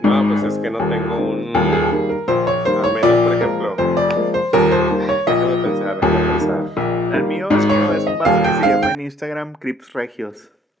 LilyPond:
<<
  \new Staff \with { instrumentName = "Upright piano" } { \time 2/4 \key aes \major \tempo 4 = 80 aes''4. r8 | r16 aes'8 bes'16 c''16 des''16 c''16 des''16 | d''8 bes'8 c''16 d''8 c''16 | bes'16 c''8 des''16 ees''4~ |
ees''4. r8 | r16 des''8 ees''16 f''16 g''16 f''16 g''16 | }
  \new Staff \with { instrumentName = "Upright piano" } { \clef bass \time 2/4 \key aes \major <aes,, aes,>8 <ees aes c'>8 <ees,, ees,>8 <ees aes c'>8 | <ees,, ees,>8 <ees g bes>8 <bes,, bes,>8 <ees g bes>8 | <bes,, bes,>8 <f aes bes>8 <f,, f,>8 <f aes bes>8 | <ees,, ees,>8 <ees g bes>8 <bes,, bes,>8 <ees g bes>8 |
<ees,, ees,>8 <ees g bes>8 <bes,, bes,>8 <ees g bes>8 | <aes,, aes,>8 <ees aes c'>8 <ees,, ees,>8 <ees aes c'>8 | }
>>